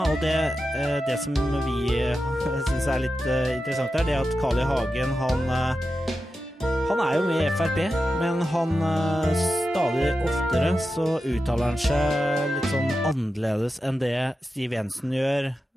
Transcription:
0.05 fretless electric bass D2, twelve-string acoustic guitar F4, analog synth lead E5 B6, kick, closed hi-hat
0.31 closed hi-hat
0.57 twelve-string acoustic guitar E4, analog synth lead G5 D7, closed hi-hat
0.83 analog synth lead E5 B6, closed hi-hat
1.09 twelve-string acoustic guitar D4, closed hi-hat
1.36 fretless electric bass C2, twelve-string acoustic guitar E4, analog synth lead G4 D6, kick, closed hi-hat
1.62 closed hi-hat
1.88 fretless electric bass C2, twelve-string acoustic guitar D4, analog synth lead A4 E6, kick, closed hi-hat
2.14 analog synth lead A#4 F6, closed hi-hat
2.40 twelve-string acoustic guitar C4, closed hi-hat
2.66 fretless electric bass C2, twelve-string acoustic guitar E4, analog synth lead C5 G6, kick, closed hi-hat
2.93 closed hi-hat
3.19 twelve-string acoustic guitar D4, analog synth lead D5 A6, closed hi-hat
3.45 analog synth lead E5 B6, closed hi-hat
3.72 twelve-string acoustic guitar C4, closed hi-hat
3.98 fretless electric bass A#1, twelve-string acoustic guitar F4, analog synth lead A4 E6, kick, closed hi-hat
4.24 closed hi-hat
4.51 fretless electric bass A#1, twelve-string acoustic guitar E4, analog synth lead A#4 F6, kick, closed hi-hat
4.77 analog synth lead D5 A6, closed hi-hat
5.03 twelve-string acoustic guitar D4, closed hi-hat
5.29 fretless electric bass F1, twelve-string acoustic guitar F4, analog synth lead C5 G6, kick, closed hi-hat
5.55 closed hi-hat
5.82 twelve-string acoustic guitar E4, closed hi-hat
6.08 snare, closed hi-hat
6.34 twelve-string acoustic guitar D4, closed hi-hat
6.60 fretless electric bass C2, alto saxophone C4, twelve-string acoustic guitar E4, analog synth lead A#4 F6
7.13 twelve-string acoustic guitar G4
7.39 fretless electric bass G2, analog synth lead D5 A6
7.65 twelve-string acoustic guitar D4, analog synth lead C5 G6
7.91 fretless electric bass C2, twelve-string acoustic guitar E4, analog synth lead A#4 F6
8.44 twelve-string acoustic guitar G4
8.70 fretless electric bass G2, alto saxophone D4
8.96 twelve-string acoustic guitar D4, alto saxophone E4
9.23 fretless electric bass F2, alto saxophone F4, analog synth lead A4 E6, twelve-string acoustic guitar E5
9.75 twelve-string acoustic guitar F4
10.01 fretless electric bass C2, analog synth lead C5 G6
10.26 twelve-string acoustic guitar D4, analog synth lead A#4 F6
10.53 fretless electric bass F2, analog synth lead A4 E6, twelve-string acoustic guitar E5
11.06 twelve-string acoustic guitar F4
11.32 fretless electric bass C2, alto saxophone E4
11.58 twelve-string acoustic guitar D4, alto saxophone F4
11.84 fretless electric bass C2, twelve-string acoustic guitar E4, alto saxophone E4, analog synth lead C5 G6, kick, closed hi-hat
12.11 snare, closed hi-hat
12.36 twelve-string acoustic guitar G4, closed hi-hat
12.63 fretless electric bass G2, analog synth lead E5 B6, snare, closed hi-hat
12.89 twelve-string acoustic guitar D4, analog synth lead D5 A6, snare, closed hi-hat

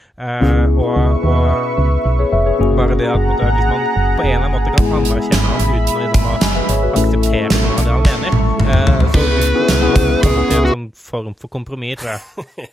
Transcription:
0.40 fm bass C#2, tine electric piano B3 C#4 E4 G#4, analog synth pad B4 E5 C#6
0.96 fm bass C#2
1.23 fm bass D#2
1.78 fm bass C#2
2.05 fm bass B1
2.19 tine electric piano G#4 C#5
2.32 fm bass F1, tine electric piano B4 E5
2.46 tine electric piano G#4 C#5
2.59 fm bass F#1, tine electric piano A#3 C#4 F#4 G#4, analog synth pad G#4 F#5 A#5
3.14 fm bass F#1
3.42 fm bass G#1
3.96 fm bass F#1
4.23 fm bass E1
4.50 fm bass G1
4.77 fm bass G#1, tine electric piano G#3 B3 E4 G#4, analog synth pad E5 B5, kick, closed hi-hat
5.05 closed hi-hat
5.32 fm bass G#1, snare, closed hi-hat
5.59 fm bass A1, closed hi-hat
5.87 closed hi-hat
6.14 fm bass G#1, kick, closed hi-hat
6.41 fm bass F#1, tine electric piano D#5 G#5, snare, closed hi-hat
6.55 tine electric piano B4 E5
6.69 fm bass G#1, tine electric piano G#4 C#5, closed hi-hat
6.83 tine electric piano F#4 B4
6.95 fm bass A1, tine electric piano A3 C#4 E4 A4, analog synth pad A4 C#6, closed hi-hat
7.23 closed hi-hat
7.50 fm bass A1, snare, closed hi-hat
7.78 fm bass B1, closed hi-hat
8.05 kick, snare
8.32 fm bass A1, high tom
8.59 fm bass G#1, mid tom
8.73 mid tom
8.87 fm bass C2, floor tom
9.00 floor tom
9.14 fm bass C#2, tine electric piano B3 C#4 E4 G#4, analog synth pad B4 E5 C#6, lead electric guitar B4, kick, crash
9.41 closed hi-hat
9.54 tine electric piano B3 C#4 E4 G#4
9.68 fm bass C#2, snare, closed hi-hat
9.82 tine electric piano B3 C#4 E4 G#4
9.96 fm bass C#2, kick, closed hi-hat
10.23 fm bass C#2, lead electric guitar G#4, kick, closed hi-hat
10.36 tine electric piano B3 C#4 E4 G#4
10.51 fm bass C#2, closed hi-hat
10.65 lead electric guitar F#4

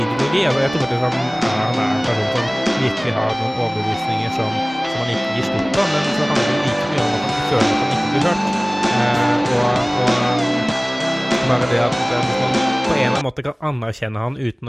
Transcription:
Already playing: picked electric bass G1, distorted electric guitar G3 A3 D4 G4, lead electric guitar B4
0.18 picked electric bass D2, distorted electric guitar A3, snare, open hi-hat
0.50 distorted electric guitar D4, lead electric guitar D5, open hi-hat
0.80 picked electric bass C2, distorted electric guitar C3, lead electric guitar G5, kick, open hi-hat
1.11 picked electric bass C2, distorted electric guitar E3, lead electric guitar F#5, open hi-hat
1.42 picked electric bass C2, distorted electric guitar C4, snare, open hi-hat
1.74 picked electric bass C3, distorted electric guitar G3, open hi-hat
2.04 picked electric bass C2, distorted electric guitar C4, lead electric guitar E5, kick, open hi-hat
2.35 picked electric bass C2, distorted electric guitar E4, lead electric guitar E5, open hi-hat
2.52 snare
2.66 picked electric bass G2, distorted electric guitar G3, snare, open hi-hat
2.97 picked electric bass A1, distorted electric guitar C4, open hi-hat
3.05 lead electric guitar D5
3.28 distorted electric guitar C3, lead electric guitar G5
3.59 distorted electric guitar E3
3.91 distorted electric guitar C4, lead electric guitar G5
4.20 distorted electric guitar G3
4.51 distorted electric guitar C4
4.82 distorted electric guitar E4, lead electric guitar E5
5.13 distorted electric guitar G3, snare
5.43 distorted electric guitar C4, mid tom
5.59 floor tom
5.74 picked electric bass G1, distorted electric guitar G3, kick, crash
5.78 lead electric guitar D5
6.04 picked electric bass G1, distorted electric guitar A3, crash
6.35 picked electric bass G1, distorted electric guitar D4, snare, crash
6.67 picked electric bass G1, distorted electric guitar B4, kick, crash
6.98 picked electric bass G1, distorted electric guitar G4, lead electric guitar F#5, kick, crash
7.28 picked electric bass D2, distorted electric guitar B4, kick, crash
7.46 snare
7.59 picked electric bass G1, distorted electric guitar D4, lead electric guitar G5, snare, crash
7.91 picked electric bass E2, distorted electric guitar A3, crash
8.21 picked electric bass G1, distorted electric guitar G3, lead electric guitar A5, kick, crash
8.53 picked electric bass G1, distorted electric guitar A3, crash
8.83 picked electric bass G1, distorted electric guitar D4, snare, crash
9.14 picked electric bass G1, distorted electric guitar B4, kick, crash
9.44 picked electric bass G1, distorted electric guitar G4, kick, crash
9.76 picked electric bass G1, distorted electric guitar B4, lead electric guitar F#5, kick, crash
10.07 picked electric bass B1, distorted electric guitar D4, snare, crash
10.38 distorted electric guitar A3, crash
10.44 lead electric guitar E5
10.69 picked electric bass C2, distorted electric guitar C3, lead electric guitar E5, kick, crash
10.99 picked electric bass C2, distorted electric guitar E3, crash
11.30 picked electric bass C2, distorted electric guitar C4, snare, crash
11.61 picked electric bass C2, distorted electric guitar C5, kick, crash
11.92 picked electric bass C2, distorted electric guitar E4, lead electric guitar G5, kick, crash
12.22 picked electric bass G1, distorted electric guitar C5, kick, crash
12.40 snare
12.53 picked electric bass C2, distorted electric guitar C4, snare, crash
12.84 picked electric bass A2, distorted electric guitar G3, lead electric guitar A5, crash
13.15 picked electric bass C2, distorted electric guitar C3, lead electric guitar G5, kick, crash

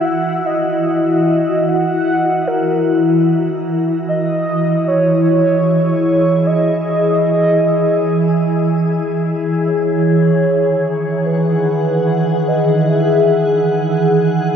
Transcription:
Already playing: ambient pad E3 E4 F#4
0.05 soft synth lead F#5
0.46 soft synth lead D#5
0.86 soft synth lead D#5
1.69 soft synth lead F#5
2.47 soft synth lead A#4
4.08 soft synth lead D#5
4.88 soft synth lead C#5
5.01 ambient pad G#4
6.47 soft synth lead D#5
9.67 soft synth lead C#5
9.96 ambient pad D#3
10.66 ambient pad F#5
11.26 soft synth lead B4
12.48 soft synth lead D#5
12.89 soft synth lead E5

